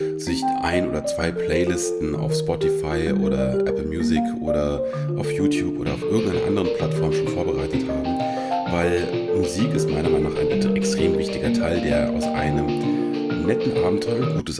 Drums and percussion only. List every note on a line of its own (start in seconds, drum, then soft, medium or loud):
5.87 shekere medium
6.18 shekere medium
6.33 shekere medium
6.65 shekere medium
6.79 shekere medium
7.12 shekere medium
7.27 shekere medium
7.58 shekere medium
7.73 shekere medium
8.04 shekere soft
8.19 shekere medium
8.52 shekere soft
8.67 shekere medium
8.97 shekere medium
9.13 shekere medium
9.43 shekere medium
9.59 shekere medium
9.89 shekere soft
10.04 shekere medium
10.35 shekere medium
10.50 shekere medium
10.81 shekere medium
10.98 shekere medium
11.28 shekere medium
11.44 shekere medium
11.75 shekere medium
11.90 shekere medium
12.22 shekere medium
12.37 shekere medium
12.68 shekere medium
12.83 shekere medium
13.14 shekere medium
13.30 shekere medium
13.60 shekere medium
13.76 shekere medium
14.07 shekere medium
14.22 shekere medium